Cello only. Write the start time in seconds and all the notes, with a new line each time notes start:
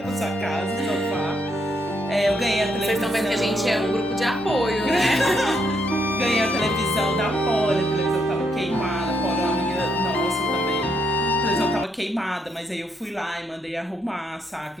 0.02 A#4
1.50 G4
1.88 F4
2.24 G4
2.95 A#4
3.33 A4
3.73 G4
4.44 D#4
4.82 F4
5.16 G4
5.90 D#4
6.25 F4
6.60 G4
6.95 A4
7.30 G4
8.71 F4
9.06 D#4
9.42 F4
9.77 G4
10.11 F4
10.46 A4
10.82 G4
11.54 F4